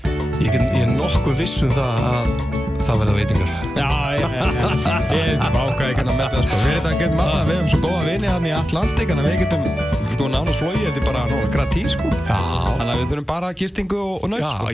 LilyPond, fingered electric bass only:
\new Staff \with { instrumentName = "Fingered electric bass" } { \clef bass \time 4/4 \key d \major \tempo 4 = 110 d,8. fis,8. d,8 a,,8 r16 a,,8 r16 d,16 r16 | cis,8. cis,8. cis,8 e,8 r16 b,,8 r16 a,,16 r16 | d,8. fis,8. d,8 a,,8 r16 a,,8 r16 d,16 r16 | cis,8. cis,8. ees,8 e,8 r16 b,,8 r16 e,16 r16 |
d,8. fis,8. d,8 a,,8 r16 a,,8 r16 d,16 r16 | cis,8. cis,8. cis,8 e,8 r16 b,,8 r16 e,16 r16 | }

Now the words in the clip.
ég, get, ég er nokkuð viss um það að það verða veitingar. Já, já, já. Ég ákvæði kannan með það sko. Við erum þetta getum alltaf, við hefum svo góða vini hann í Atlantik að við getum sko nánast flói held ég bara nánast gratís sko. Já, Þannig að við þurfum bara gistingu og, og naut já sko.